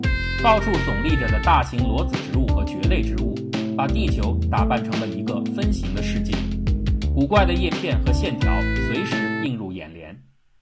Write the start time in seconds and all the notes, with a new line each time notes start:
0.03 F1 F2 C5, kick, closed hi-hat
0.24 closed hi-hat
0.38 C3, closed hi-hat
0.57 A#4, closed hi-hat
0.73 F2 A#4, snare, closed hi-hat
1.09 G1 D#3 A4, kick, closed hi-hat
1.28 kick, closed hi-hat
1.43 D2, closed hi-hat
1.63 C2, closed hi-hat
1.78 C2 C4, kick, closed hi-hat
1.98 closed hi-hat
2.13 D3, snare, closed hi-hat
2.33 kick, closed hi-hat
2.48 D2 D4, kick, closed hi-hat
2.67 closed hi-hat
2.83 A1 A2, kick, closed hi-hat
3.03 closed hi-hat
3.18 C3, closed hi-hat
3.36 closed hi-hat
3.53 A2, snare, closed hi-hat
3.88 C2 G3, closed hi-hat
4.07 kick, closed hi-hat
4.23 E2, closed hi-hat
4.42 closed hi-hat
4.57 A3, kick, closed hi-hat
4.77 closed hi-hat
4.92 A2, snare, closed hi-hat
5.12 closed hi-hat
5.27 B3, closed hi-hat
5.46 closed hi-hat
5.61 F1 F2, kick, closed hi-hat
5.83 snare
5.97 G#3, closed hi-hat
6.16 closed hi-hat
6.32 F2, snare, closed hi-hat
6.51 closed hi-hat
6.67 G1 D#3, kick, closed hi-hat
6.86 kick, closed hi-hat
7.02 D2, closed hi-hat
7.21 C2, closed hi-hat
7.36 C2 C4, kick, closed hi-hat
7.56 closed hi-hat
7.71 D3, snare, closed hi-hat
7.91 kick, closed hi-hat
8.06 D2 D4, kick, closed hi-hat
8.25 closed hi-hat
8.41 A1 A2 B4, kick, closed hi-hat
8.61 closed hi-hat
8.76 C3, closed hi-hat
8.95 A4, closed hi-hat
9.11 A2 A4, snare, closed hi-hat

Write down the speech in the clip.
到处耸立着的大型裸子植物和蕨类植物，把地球打扮成了一个分形的世界。古怪的叶片和线条随时映入眼帘，